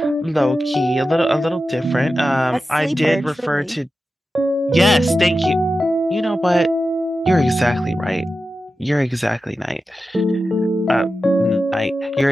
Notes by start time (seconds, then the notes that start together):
0.02 D4 D5
0.38 D4 D5
0.74 F#4 F#5
1.10 E4 E5
1.83 C#3 F3 B3
2.92 C#3 F3 B3
4.35 C#4 C#5
4.72 F#2 E3 A3 B3 B4
5.08 E4 E5
5.44 F#4 F#5
5.80 E4 E5
6.53 E4 E5
7.26 F#2 E3 A3 F#4 F#5
10.14 F#3 A3 E4 A4
10.51 A3 A4
10.88 E4 E5
11.24 F#3 A3 C#4 E4 C#5
12.17 C#5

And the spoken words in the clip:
low key, a little a little different. Um, I did refer to Yes, thank you. You know what? You're exactly right. You're exactly right. Uh, night. You're